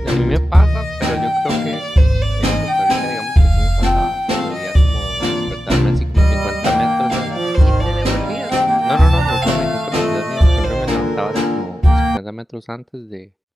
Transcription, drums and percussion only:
0.07 snare medium
0.07 closed hi-hat soft
0.54 kick medium
0.54 closed hi-hat soft
1.02 snare medium
1.02 closed hi-hat soft
1.49 snare medium
1.49 closed hi-hat soft
1.96 kick medium
1.96 closed hi-hat soft
2.43 snare medium
2.43 closed hi-hat soft
2.90 snare medium
2.90 closed hi-hat medium
3.36 kick medium
3.36 closed hi-hat soft
3.83 snare medium
3.83 closed hi-hat soft
4.29 snare medium
4.29 closed hi-hat soft
4.75 kick medium
4.75 closed hi-hat soft
5.22 snare medium
5.22 closed hi-hat soft
5.70 snare medium
5.70 closed hi-hat soft
6.16 kick medium
6.16 closed hi-hat soft
6.64 snare medium
6.64 closed hi-hat soft
7.11 snare medium
7.11 closed hi-hat soft
7.58 kick medium
7.58 closed hi-hat soft
8.05 snare medium
8.05 closed hi-hat soft
8.51 snare medium
8.51 closed hi-hat soft
8.99 kick medium
8.99 closed hi-hat soft
9.46 snare medium
9.46 closed hi-hat soft
9.93 snare medium
9.93 closed hi-hat soft
10.40 kick medium
10.40 closed hi-hat soft
10.87 snare medium
10.87 closed hi-hat soft
11.35 snare medium
11.35 closed hi-hat soft
11.83 kick medium
11.83 closed hi-hat soft

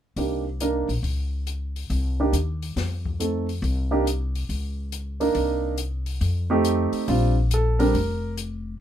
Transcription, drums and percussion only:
0.17 open hi-hat soft
0.60 closed hi-hat soft
0.89 open hi-hat soft
1.04 open hi-hat soft
1.47 closed hi-hat soft
1.76 open hi-hat soft
1.90 open hi-hat soft
2.33 closed hi-hat soft
2.62 open hi-hat soft
2.77 snare soft
2.77 open hi-hat soft
3.06 kick soft
3.20 closed hi-hat soft
3.49 open hi-hat soft
3.64 open hi-hat soft
4.07 closed hi-hat soft
4.35 open hi-hat soft
4.50 open hi-hat soft
4.92 closed hi-hat soft
5.21 open hi-hat soft
5.35 open hi-hat soft
5.78 closed hi-hat soft
6.06 open hi-hat soft
6.21 open hi-hat soft
6.65 closed hi-hat soft
6.93 open hi-hat soft
7.08 open hi-hat soft
7.51 closed hi-hat medium
7.80 open hi-hat soft
7.95 open hi-hat soft
8.37 closed hi-hat soft

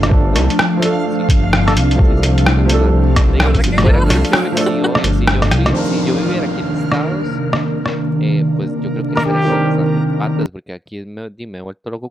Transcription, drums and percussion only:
0.03 cross-stick medium
0.03 closed hi-hat soft
0.11 kick loud
0.36 cross-stick soft
0.36 closed hi-hat medium
0.50 closed hi-hat soft
0.59 cross-stick loud
0.82 closed hi-hat soft
1.29 kick loud
1.29 closed hi-hat soft
1.53 cross-stick medium
1.68 cross-stick soft
1.68 closed hi-hat soft
1.77 closed hi-hat medium
1.91 closed hi-hat soft
1.99 kick loud
2.23 closed hi-hat medium
2.38 closed hi-hat soft
2.46 cross-stick medium
2.70 closed hi-hat medium
3.16 kick loud
3.16 cross-stick soft
3.16 closed hi-hat soft
3.40 cross-stick loud
3.54 kick medium
3.54 closed hi-hat soft
3.64 closed hi-hat medium
3.78 cross-stick medium
3.78 closed hi-hat soft
3.87 kick loud
4.10 cross-stick soft
4.10 closed hi-hat medium
4.25 closed hi-hat soft
4.33 cross-stick loud
4.57 closed hi-hat medium
4.95 cross-stick medium
5.04 closed hi-hat medium
5.27 cross-stick loud
5.42 cross-stick medium
5.42 closed hi-hat soft
5.51 cross-stick medium
5.51 closed hi-hat medium
5.66 cross-stick medium
5.66 closed hi-hat soft
6.92 cross-stick soft
7.53 cross-stick medium
7.86 cross-stick soft
9.17 cross-stick soft

